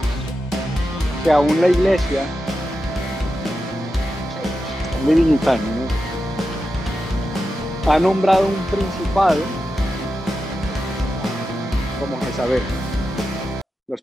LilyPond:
<<
  \new Staff \with { instrumentName = "Steel-string acoustic guitar" } { \time 4/4 \key c \mixolydian \tempo 4 = 123 r1 | <c g c' e' c''>8 <c' e' c''>8 <g c' e' c''>8 <c' e' c''>8 <c g c' e' c''>4 <g c' e' c''>4 | <c g c' e' c''>8 <c' e' c''>8 <g c' e' c''>4 <c g c' e' c''>4 <g c' e' c''>4 | <bes, d f bes d' bes'>8 <f bes d' bes'>8 <f bes d' bes'>8 <f bes d' bes'>8 <bes, d f bes d' bes'>4 <f bes d' bes'>8 <f bes d' bes'>8 |
<f c' f' a'>8 <c' f' a'>8 <f c' f' a'>4 <f c' f' a'>4 <f c' f' a'>8 <c' f' a'>8 | <c g c' e' g'>8 <c' e' g'>8 <g c' e' g'>4 <c g c' e' g'>4 <g c' e' g'>8 <c' e' g'>8 | <c g c' e' g'>8 <c' e' g'>8 <g c' e' g'>4 <c g c' e' g'>4 <g c' e' g'>4 | }
  \new Staff \with { instrumentName = "Distorted electric guitar" } { \clef bass \time 4/4 \key c \mixolydian bes,16 c16 c8 c16 c16 f8 ees16 c8. c'8 c8 | <c e g c' e'>4. <c e g c' e'>4. <c e g c' e'>4 | <c e g c' e'>4. <c e g c' e'>4. <c e g c' e'>4 | <bes, d bes d' f'>4. <bes, d bes d' f'>4. <bes, d bes d' f'>4 |
<f, c f a c' f'>4. <f, c f a c' f'>4. <f, c f a c' f'>4 | <c e g c' e'>4. <c e g c' e'>4. <c e g c' e'>4 | <c e g c' e'>4. <c e g c' e'>4. <c e g c' e'>4 | }
  \new Staff \with { instrumentName = "Distorted electric guitar" } { \clef bass \time 4/4 \key c \mixolydian bes,16 c16 c8 c16 c16 f8 ees16 c8. c'8 c8 | <c e g>8 <c e>8 <c e>8 <c e>8 <c e g>8 <c e>8 <c e>8 <c e>8 | <c e g>8 <c e>8 <c e>8 <c e g>8 <c e>8 <c e>8 <c e>8 <c e>8 | <bes, d bes>8 <bes, d>8 <bes, d>8 <bes, d>8 <bes, d bes>8 <bes, d>8 <bes, d>8 <bes, d>8 |
<f, c f>8 <f, c>8 <f, c>8 <f, c f>8 <f, c>8 <f, c>8 <f, c>8 <f, c>8 | <c e g>8 <c e>8 <c e>8 <c e>8 <c e g>8 <c e>8 <c e>8 <c e>8 | <c e g>8 <c e>8 <c e>8 <c e g>8 <c e>8 <c e>8 <c e>8 <c e>8 | }
  \new Staff \with { instrumentName = "Fingered electric bass" } { \clef bass \time 4/4 \key c \mixolydian bes,,16 c,16 c,8 c,16 c,16 f,8 ees,16 c,8. c8 c,8 | c,8 c,8 c,8 c,8 c,8 c,8 bes,8 bes,8 | c,4 c,8 c,8 c,8 c,8 c,8 c,8 | bes,,8 bes,,8 bes,,8 bes,,8 bes,,8 bes,,8 g,8 e,,8 |
f,,4 f,,8 f,,8 f,,8 f,,8 f,,8 bes,,8 | c,8 c,8 c,8 c,8 c,8 c,8 bes,8 bes,8 | c,4 c,8 c,8 c,8 c,8 c,8 c,8 | }
  \new DrumStaff \with { instrumentName = "Drums" } \drummode { \time 4/4 <bd cymr>8 cymr8 <cymr sn>8 <bd cymr>8 <bd cymr>8 cymr8 <cymr sn>8 <bd cymr>8 | <cymc bd>4 <hho sn>8. bd16 <hho bd>8 bd8 <hho sn>4 | <hho bd>4 <hho sn>8. bd16 <hho bd>8 bd8 <hho sn>4 | <hho bd>4 <hho sn>8. bd16 <hho bd>8 bd8 <hho sn>4 |
<hho bd>4 <hho sn>8. bd16 <hho bd>8 bd8 <hho sn>4 | <hho bd>4 <hho sn>8. <bd sn>16 <hho bd>8 bd8 <hho sn>4 | <hho bd>4 <hho sn>8. bd16 <hho bd>8 bd8 <hho sn>4 | }
>>